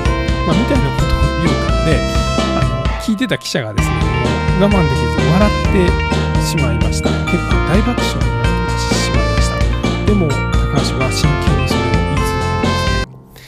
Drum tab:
CC |--------|----x---|x-------|--------|
HH |xxxxxxxo|xxxx----|-xxxxxxo|xxxxxxxo|
SD |-oo---o-|-oo-----|-oo---o-|--o---o-|
BD |oo-oo--o|oo-oo---|oo-oo--o|oo-o-o--|

CC |--------|--------|--------|
HH |xxxxxxxo|xxxxxxxo|xxxxxxxo|
SD |-oo---o-|-oo---o-|-oo---o-|
BD |oo-oo--o|oo-o-o--|oo-oo--o|